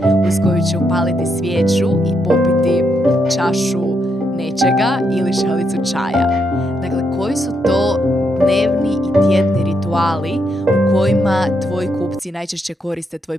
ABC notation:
X:1
M:4/4
L:1/8
Q:1/4=79
K:C
V:1 name="Felt piano"
e4 B2 c2 | d4 g4 | f4 c2 d z | d4 c4 |]
V:2 name="Felt piano"
G,, E, B, G G,, E, B, G | C, G, G C C, G, G C | F,, C, C D F,, C, C D | G,, D, C D G,, D, C D |]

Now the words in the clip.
uz koju će upaliti svijeću i popiti čašu nečega ili šalicu čaja. Dakle, koji su to dnevni i tjedni rituali u kojima tvoji kupci najčešće koriste tvoj